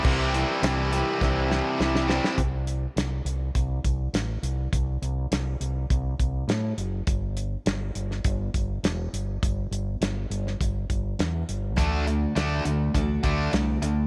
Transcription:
<<
  \new Staff \with { instrumentName = "Twelve-string acoustic guitar" } { \time 4/4 \key c \major \tempo 4 = 102 <c g c' e' g'>8 <c' e' g'>8 <g c' e' g'>8 <c' e' g'>8 <c g c' e' g'>8 <c' e' g'>8 <g c' e' g'>8 <c' e' g'>8 | \key d \mixolydian r1 | r1 | r1 |
r1 | <d e a d' fis' d''>8 <a d' fis' d''>8 <fis' d''>8 <a d' fis' d''>8 <d e a d' fis' d''>8 <a d' fis' d''>8 <a d' fis' d''>8 <a d' fis' d''>8 | }
  \new Staff \with { instrumentName = "Distorted electric guitar" } { \time 4/4 \key c \major <c e g c' e'>2.~ <c e g c' e'>8 <c e g c' e'>8 | \key d \mixolydian r1 | r1 | r1 |
r1 | <d a d'>8 <d a>8 <d a d'>8 <d a>8 <d a>8 <d a d'>8 <d a>8 <d a>8 | }
  \new Staff \with { instrumentName = "Overdriven electric guitar" } { \clef bass \time 4/4 \key c \major c8 g8 c8 g8 c'8 g8 e'8 c'8 | \key d \mixolydian r1 | r1 | r1 |
r1 | r1 | }
  \new Staff \with { instrumentName = "Fingered electric bass" } { \clef bass \time 4/4 \key c \major c,4 c,4 c,4 c,4 | \key d \mixolydian c,4 c,8 c,8 c,8 c,8 a,,8 c,8 | c,8 c,8 c,8 c,8 c,8 c,8 a,8 fis,,8 | g,,4 g,,8 g,,8 g,,8 g,,8 e,,8 g,,8 |
g,,8 g,,8 g,,8 g,,8 g,,8 g,,8 e,8 g,,8 | d,4 d,8 d,8 d,8 d,8 c,8 d,8 | }
  \new DrumStaff \with { instrumentName = "Drums" } \drummode { \time 4/4 <cymc bd>8 hh8 <hh sn>8 hh8 <bd sn>8 sn8 sn16 sn16 sn16 sn16 | <hh bd>8 hh8 <hh sn>8 hh8 <hh bd>8 <hh bd>8 <hh sn>8 hh8 | <hh bd>8 hh8 <hh sn>8 hh8 <hh bd>8 <hh bd>8 <hh sn>8 hh8 | <hh bd>8 hh8 <hh sn>8 hh16 sn16 <hh bd>8 <hh bd>8 <hh sn>8 hh8 |
<hh bd>8 hh8 <hh sn>8 hh16 sn16 <hh bd>8 <hh bd>8 <hh sn>8 hh8 | <hh bd>8 hh8 <hh sn>8 hh8 <hh bd>8 <hh bd>8 <hh sn>8 hh8 | }
>>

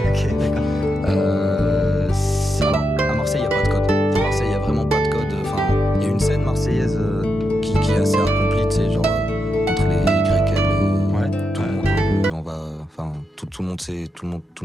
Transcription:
<<
  \new Staff \with { instrumentName = "Resonator guitar played with a steel bar" } { \time 4/4 \key g \major \tempo 4 = 117 b'2.~ b'8 r8 | r4 d''16 e''8 c''4 b'8. a'8 | b'4. a'4~ a'16 g'4 r16 | r2. a'16 b'8 c''16 |
d''4. e''4~ e''16 fis''8. e''8~ | e''8 d''4 r4. g'16 a'8 b'16 | }
  \new Staff \with { instrumentName = "French horn section" } { \time 4/4 \key g \major << { <b, g'>1 | <e g'>1~ | <e g'>1 | <d e'>1~ |
<d e'>1~ | <d e'>1 | } \\ { a1 | b,1~ | b,1 | a1~ |
a1 | c'1 | } >> }
  \new Staff \with { instrumentName = "Steel-string acoustic guitar" } { \time 4/4 \key g \major << { r4 b8 a'8 d'4 d'4 | g'2 g8 g'4. | g'2 b8 g'4. | a'2 a8 a'4. |
a'2 a8 a'4. | e'2 c'8 e'4. | } \\ { g,8 d2 d4 d8 | g,2. d4 | g,2. d4 | g,2. d4 |
g,2. d4 | g,2. e4 | } >> }
  \new Staff \with { instrumentName = "Fingered electric bass" } { \clef bass \time 4/4 \key g \major g,,8 d,4. g,4 a,,8 g,,8 | g,,4 d,2 g,,8 g,8 | g,,4 d,2 g,,8 g,8 | g,,4 a,,2 g,,8 g,8 |
g,,4 a,,2 g,,8 g,8 | g,,4 g,2 g,,8 g,8 | }
>>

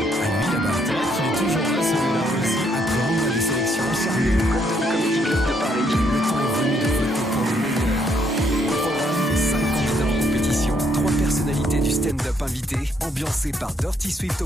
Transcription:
<<
  \new Staff \with { instrumentName = "Lead electric guitar" } { \time 4/4 \key d \mixolydian \tempo 4 = 138 c'''8 a''8 f''8 d''8 c''8 a'8 f'8 d'8 | e'4 r8 c'''8 a''4. a''8~ | a''2~ a''8 r8 a''4 | fis''8 d''8 e''8 d''2~ d''8~ |
d''8 r2. r8 | d''1~ | d''1 | }
  \new Staff \with { instrumentName = "Overdriven electric guitar" } { \clef bass \time 4/4 \key d \mixolydian <d, a,>8 <d, a,>8 <d, b,>8 <d, b,>8 <d, a,>8 <d, a,>8 <d, a,>8 <d, a,>8 | <a, e>8 <a, e>8 <a, fis>8 <a, fis>8 <a, e>8 <a, e>8 <a, e>8 <a, e>8 | <a, e>8 <a, e>8 <a, fis>8 <a, fis>8 <a, e>8 <a, e>8 <a, e>8 <a, e>8 | <d, a,>8 <d, a,>8 <d, b,>8 <d, b,>8 <d, a,>8 <d, a,>8 <d, a,>8 <d, a,>8 |
<d, a,>8 <d, a,>8 <d, b,>8 <d, b,>8 <d, a,>8 <d, a,>8 <d, a,>8 <d, a,>8 | <d, a, d>1~ | <d, a, d>1 | }
>>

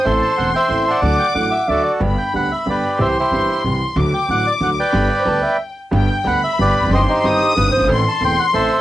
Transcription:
<<
  \new Staff \with { instrumentName = "Violin section" } { \time 3/4 \key g \major \tempo 4 = 184 c'''2. | d'''2~ d'''8 r8 | b''2. | c'''2. |
d'''2. | b''4 a''8 g''4 r8 | g''4 b''2 | c'''4 ees'''2 |
c'''2. | }
  \new Staff \with { instrumentName = "Bandoneon" } { \time 3/4 \key g \major << { e''8 a''8 fis''8 g''4 a''8~ | a''8 g''8 fis''8 e''8 d''8. r16 | r8 g''8 fis''8 e''8 d''4 | e''8 c''4. r4 |
r8 g''8 fis''8 d''8 fis''8 g''8~ | g''2 r4 | r8 g''8 fis''8 e''8 d''4 | ees''8 c''4. r4 |
r8 a''8 g''8 fis''8 e''4 | } \\ { <a' c''>4. <c'' e''>4 <d'' fis''>8~ | <d'' fis''>4 r4 <fis' a'>4 | r2 <g' b'>4 | <g' c''>8 <e' g'>4. r4 |
r2 r8 <b' d''>8~ | <b' d''>2 r4 | r2 <g' b'>4 | <g' c''>8 <ees' g'>4. r4 |
r2 <a' c''>4 | } >> }
  \new Staff \with { instrumentName = "Clarinet" } { \time 3/4 \key g \major c''16 r2 r8. | r4. fis''8 e''8 d''8~ | d''16 r2 r8. | r2. |
r2. | r8 d''16 c''16 b'8 e''8 r4 | r2. | r4. g'8 b'8 c''8~ |
c''16 r2 r8. | }
  \new Staff \with { instrumentName = "Grand piano" } { \clef bass \time 3/4 \key g \major <a,, a, e a c' a'>8 r8 <e,, e, e a c' a'>8 r8 <a,, a, e a c' a'>8 r8 | <d, d fis a d' a'>8 r8 <a,, a, fis a d' a'>8 r8 <d, d fis a d' a'>8 r8 | <g,, g, d g b g'>8 r8 <d, d g b g'>8 r8 <g,, g, d g b g'>8 r8 | <c, c e g c' g'>8 r8 <g,, g, e g c' g'>8 r8 <c, c e g c' g'>8 r8 |
<d, d fis a fis'>8 r8 <a,, a, d fis a fis'>8 r8 <d, d fis a fis'>8 r8 | <g,, g, d g b g'>8 r8 <d, d g b g'>8 r4. | <g,, g, d g b g'>8 r8 <d, d g b g'>8 r8 <g,, g, d g b g'>8 r32 e,32 f,32 fis,32 | <g,, g, ees g c' g'>8 r8 <g,, g, ees g c' g'>8 r8 <g,, g, ees g c' g'>8 r32 fis,,32 g,,32 aes,,32 |
<a,, a, e a c' a'>8 r8 <e,, e, e a c' a'>8 r8 <a,, a, e a c' a'>8 r8 | }
  \new Staff \with { instrumentName = "Upright bass" } { \clef bass \time 3/4 \key g \major a,,16. r8 r32 e,,16. r8 r32 a,,16. r8 r32 | d,16. r8 r32 a,,16. r8 r32 d,16. r8 r32 | g,,16. r8 r32 d,16. r8 r32 g,,16. r8 r32 | c,16. r8 r32 g,,16. r8 r32 c,16. r8 r32 |
d,16. r8 r32 a,,16. r8 r32 d,16. r8 r32 | g,,16. r8 r32 d,16. r4. r32 | g,,16. r8 r32 d,16. r8 r32 g,,16. r16 e,,32 f,,32 fis,,32 | g,,16. r8 r32 g,,16. r8 r32 g,,16. r16 fis,,32 g,,32 aes,,32 |
a,,16. r8 r32 e,,16. r8 r32 a,,16. r8 r32 | }
>>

